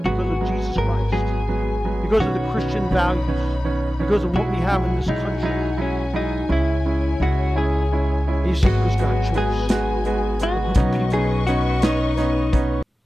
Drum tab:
CC |------|------|------|------|
HH |------|------|------|------|
SD |------|------|------|------|
BD |------|------|------|------|

CC |x-----|------|
HH |-xxxxx|xxxxxx|
SD |---o--|---oo-|
BD |o-----|o----o|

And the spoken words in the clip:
because of Jesus Christ, because of the Christian values, because of what we have in this country. And you see, because God chose a group of people